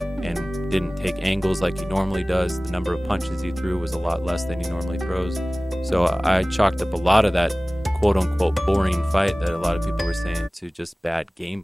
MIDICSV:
0, 0, Header, 1, 6, 480
1, 0, Start_track
1, 0, Tempo, 714286
1, 1439, Time_signature, 4, 2, 24, 8
1, 7051, End_track
2, 0, Start_track
2, 0, Title_t, "Glockenspiel"
2, 0, Program_c, 0, 9
2, 5760, Note_on_c, 0, 86, 74
2, 5988, Note_off_c, 0, 86, 0
2, 6717, Note_on_c, 0, 93, 80
2, 6855, Note_off_c, 0, 93, 0
2, 7051, End_track
3, 0, Start_track
3, 0, Title_t, "Ukulele"
3, 0, Program_c, 1, 24
3, 0, Note_on_c, 1, 62, 63
3, 0, Note_on_c, 1, 67, 54
3, 2, Note_on_c, 1, 74, 57
3, 239, Note_off_c, 1, 67, 0
3, 242, Note_on_c, 1, 67, 59
3, 474, Note_off_c, 1, 62, 0
3, 482, Note_on_c, 1, 62, 57
3, 714, Note_off_c, 1, 74, 0
3, 722, Note_on_c, 1, 74, 56
3, 955, Note_off_c, 1, 67, 0
3, 957, Note_on_c, 1, 67, 54
3, 1187, Note_off_c, 1, 74, 0
3, 1195, Note_on_c, 1, 74, 64
3, 1437, Note_off_c, 1, 67, 0
3, 1437, Note_on_c, 1, 67, 76
3, 1485, Note_off_c, 1, 74, 0
3, 1488, Note_off_c, 1, 62, 0
3, 1677, Note_on_c, 1, 64, 52
3, 1919, Note_on_c, 1, 72, 65
3, 2155, Note_off_c, 1, 64, 0
3, 2158, Note_on_c, 1, 64, 61
3, 2395, Note_off_c, 1, 64, 0
3, 2397, Note_on_c, 1, 60, 57
3, 2629, Note_off_c, 1, 72, 0
3, 2637, Note_on_c, 1, 72, 61
3, 2875, Note_off_c, 1, 67, 0
3, 2878, Note_on_c, 1, 64, 57
3, 3112, Note_off_c, 1, 72, 0
3, 3120, Note_on_c, 1, 72, 64
3, 3364, Note_on_c, 1, 67, 75
3, 3600, Note_off_c, 1, 64, 0
3, 3602, Note_on_c, 1, 64, 57
3, 3834, Note_off_c, 1, 72, 0
3, 3842, Note_on_c, 1, 72, 63
3, 4077, Note_off_c, 1, 60, 0
3, 4080, Note_off_c, 1, 64, 0
3, 4080, Note_on_c, 1, 64, 54
3, 4317, Note_off_c, 1, 64, 0
3, 4320, Note_on_c, 1, 60, 63
3, 4557, Note_off_c, 1, 72, 0
3, 4565, Note_on_c, 1, 72, 60
3, 4801, Note_on_c, 1, 64, 53
3, 5030, Note_off_c, 1, 72, 0
3, 5038, Note_on_c, 1, 72, 62
3, 5275, Note_off_c, 1, 67, 0
3, 5278, Note_on_c, 1, 69, 85
3, 5326, Note_off_c, 1, 72, 0
3, 5327, Note_off_c, 1, 60, 0
3, 5520, Note_on_c, 1, 62, 63
3, 5540, Note_off_c, 1, 64, 0
3, 5759, Note_on_c, 1, 74, 69
3, 5996, Note_on_c, 1, 64, 64
3, 6226, Note_off_c, 1, 74, 0
3, 6234, Note_on_c, 1, 74, 72
3, 6466, Note_off_c, 1, 62, 0
3, 6474, Note_on_c, 1, 62, 59
3, 6705, Note_off_c, 1, 74, 0
3, 6713, Note_on_c, 1, 74, 66
3, 6945, Note_off_c, 1, 62, 0
3, 6953, Note_on_c, 1, 62, 61
3, 7051, Note_off_c, 1, 62, 0
3, 7051, Note_off_c, 1, 64, 0
3, 7051, Note_off_c, 1, 69, 0
3, 7051, Note_off_c, 1, 74, 0
3, 7051, End_track
4, 0, Start_track
4, 0, Title_t, "Analog synth pad"
4, 0, Program_c, 2, 89
4, 0, Note_on_c, 2, 50, 83
4, 0, Note_on_c, 2, 55, 84
4, 0, Note_on_c, 2, 59, 77
4, 0, Note_on_c, 2, 67, 74
4, 1436, Note_off_c, 2, 50, 0
4, 1437, Note_off_c, 2, 59, 0
4, 1440, Note_on_c, 2, 52, 71
4, 1560, Note_on_c, 2, 60, 87
4, 5276, Note_off_c, 2, 55, 0
4, 5460, Note_on_c, 2, 57, 76
4, 5940, Note_on_c, 2, 62, 87
4, 6445, Note_off_c, 2, 67, 0
4, 6524, Note_off_c, 2, 60, 0
4, 6679, Note_on_c, 2, 69, 71
4, 7051, Note_off_c, 2, 52, 0
4, 7051, Note_off_c, 2, 57, 0
4, 7051, Note_off_c, 2, 62, 0
4, 7051, Note_off_c, 2, 69, 0
4, 7051, End_track
5, 0, Start_track
5, 0, Title_t, "Sub bass"
5, 0, Program_c, 3, 38
5, 0, Note_on_c, 3, 31, 79
5, 1416, Note_off_c, 3, 31, 0
5, 1441, Note_on_c, 3, 36, 84
5, 5256, Note_off_c, 3, 36, 0
5, 5279, Note_on_c, 3, 38, 95
5, 6165, Note_off_c, 3, 38, 0
5, 6237, Note_on_c, 3, 36, 92
5, 6386, Note_off_c, 3, 36, 0
5, 6478, Note_on_c, 3, 33, 78
5, 7051, Note_off_c, 3, 33, 0
5, 7051, End_track
6, 0, Start_track
6, 0, Title_t, "Drums"
6, 0, Note_on_c, 9, 69, 29
6, 67, Note_off_c, 9, 69, 0
6, 119, Note_on_c, 9, 45, 69
6, 187, Note_off_c, 9, 45, 0
6, 240, Note_on_c, 9, 69, 60
6, 307, Note_off_c, 9, 69, 0
6, 361, Note_on_c, 9, 69, 36
6, 428, Note_off_c, 9, 69, 0
6, 482, Note_on_c, 9, 69, 29
6, 549, Note_off_c, 9, 69, 0
6, 720, Note_on_c, 9, 69, 64
6, 787, Note_off_c, 9, 69, 0
6, 837, Note_on_c, 9, 69, 39
6, 905, Note_off_c, 9, 69, 0
6, 956, Note_on_c, 9, 69, 25
6, 1023, Note_off_c, 9, 69, 0
6, 1196, Note_on_c, 9, 69, 63
6, 1263, Note_off_c, 9, 69, 0
6, 1315, Note_on_c, 9, 69, 37
6, 1382, Note_off_c, 9, 69, 0
6, 1437, Note_on_c, 9, 69, 24
6, 1504, Note_off_c, 9, 69, 0
6, 1674, Note_on_c, 9, 69, 64
6, 1741, Note_off_c, 9, 69, 0
6, 1792, Note_on_c, 9, 69, 36
6, 1859, Note_off_c, 9, 69, 0
6, 1912, Note_on_c, 9, 69, 27
6, 1979, Note_off_c, 9, 69, 0
6, 2032, Note_on_c, 9, 45, 29
6, 2052, Note_off_c, 9, 45, 0
6, 2052, Note_on_c, 9, 45, 36
6, 2074, Note_off_c, 9, 45, 0
6, 2074, Note_on_c, 9, 45, 37
6, 2093, Note_off_c, 9, 45, 0
6, 2093, Note_on_c, 9, 45, 46
6, 2113, Note_off_c, 9, 45, 0
6, 2113, Note_on_c, 9, 45, 49
6, 2134, Note_off_c, 9, 45, 0
6, 2134, Note_on_c, 9, 45, 56
6, 2154, Note_on_c, 9, 69, 60
6, 2202, Note_off_c, 9, 45, 0
6, 2221, Note_off_c, 9, 69, 0
6, 2273, Note_on_c, 9, 69, 35
6, 2340, Note_off_c, 9, 69, 0
6, 2394, Note_on_c, 9, 69, 28
6, 2461, Note_off_c, 9, 69, 0
6, 2634, Note_on_c, 9, 69, 63
6, 2701, Note_off_c, 9, 69, 0
6, 2755, Note_on_c, 9, 69, 38
6, 2822, Note_off_c, 9, 69, 0
6, 2875, Note_on_c, 9, 69, 27
6, 2942, Note_off_c, 9, 69, 0
6, 3115, Note_on_c, 9, 69, 66
6, 3182, Note_off_c, 9, 69, 0
6, 3233, Note_on_c, 9, 69, 34
6, 3300, Note_off_c, 9, 69, 0
6, 3354, Note_on_c, 9, 69, 26
6, 3422, Note_off_c, 9, 69, 0
6, 3594, Note_on_c, 9, 69, 62
6, 3662, Note_off_c, 9, 69, 0
6, 3716, Note_on_c, 9, 69, 37
6, 3783, Note_off_c, 9, 69, 0
6, 3836, Note_on_c, 9, 69, 29
6, 3904, Note_off_c, 9, 69, 0
6, 3957, Note_on_c, 9, 45, 67
6, 4024, Note_off_c, 9, 45, 0
6, 4077, Note_on_c, 9, 69, 62
6, 4144, Note_off_c, 9, 69, 0
6, 4197, Note_on_c, 9, 45, 56
6, 4198, Note_on_c, 9, 69, 36
6, 4264, Note_off_c, 9, 45, 0
6, 4265, Note_off_c, 9, 69, 0
6, 4319, Note_on_c, 9, 69, 30
6, 4386, Note_off_c, 9, 69, 0
6, 4557, Note_on_c, 9, 69, 60
6, 4625, Note_off_c, 9, 69, 0
6, 4677, Note_on_c, 9, 69, 39
6, 4744, Note_off_c, 9, 69, 0
6, 4800, Note_on_c, 9, 69, 26
6, 4867, Note_off_c, 9, 69, 0
6, 5039, Note_on_c, 9, 69, 67
6, 5106, Note_off_c, 9, 69, 0
6, 5159, Note_on_c, 9, 69, 36
6, 5226, Note_off_c, 9, 69, 0
6, 5276, Note_on_c, 9, 42, 66
6, 5277, Note_on_c, 9, 69, 31
6, 5278, Note_on_c, 9, 36, 91
6, 5344, Note_off_c, 9, 42, 0
6, 5344, Note_off_c, 9, 69, 0
6, 5345, Note_off_c, 9, 36, 0
6, 5397, Note_on_c, 9, 42, 46
6, 5464, Note_off_c, 9, 42, 0
6, 5516, Note_on_c, 9, 69, 74
6, 5583, Note_off_c, 9, 69, 0
6, 5638, Note_on_c, 9, 69, 45
6, 5705, Note_off_c, 9, 69, 0
6, 5756, Note_on_c, 9, 37, 106
6, 5756, Note_on_c, 9, 42, 70
6, 5756, Note_on_c, 9, 69, 36
6, 5757, Note_on_c, 9, 36, 110
6, 5823, Note_off_c, 9, 37, 0
6, 5823, Note_off_c, 9, 42, 0
6, 5823, Note_off_c, 9, 69, 0
6, 5824, Note_off_c, 9, 36, 0
6, 5877, Note_on_c, 9, 42, 43
6, 5877, Note_on_c, 9, 45, 70
6, 5944, Note_off_c, 9, 42, 0
6, 5944, Note_off_c, 9, 45, 0
6, 5997, Note_on_c, 9, 69, 75
6, 6064, Note_off_c, 9, 69, 0
6, 6119, Note_on_c, 9, 69, 46
6, 6186, Note_off_c, 9, 69, 0
6, 6236, Note_on_c, 9, 36, 92
6, 6237, Note_on_c, 9, 42, 67
6, 6237, Note_on_c, 9, 69, 33
6, 6303, Note_off_c, 9, 36, 0
6, 6304, Note_off_c, 9, 42, 0
6, 6304, Note_off_c, 9, 69, 0
6, 6361, Note_on_c, 9, 42, 46
6, 6428, Note_off_c, 9, 42, 0
6, 6478, Note_on_c, 9, 69, 73
6, 6545, Note_off_c, 9, 69, 0
6, 6600, Note_on_c, 9, 69, 45
6, 6667, Note_off_c, 9, 69, 0
6, 6716, Note_on_c, 9, 36, 97
6, 6718, Note_on_c, 9, 37, 104
6, 6718, Note_on_c, 9, 42, 70
6, 6718, Note_on_c, 9, 69, 31
6, 6783, Note_off_c, 9, 36, 0
6, 6785, Note_off_c, 9, 37, 0
6, 6785, Note_off_c, 9, 42, 0
6, 6785, Note_off_c, 9, 69, 0
6, 6836, Note_on_c, 9, 42, 43
6, 6904, Note_off_c, 9, 42, 0
6, 6956, Note_on_c, 9, 69, 77
6, 7023, Note_off_c, 9, 69, 0
6, 7051, End_track
0, 0, End_of_file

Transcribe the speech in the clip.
and didn't take angles like he normally does. The number of punches he threw was a lot less than he normally throws. So I chalked up a lot of that quote unquote boring fight that a lot of people were saying to just bad game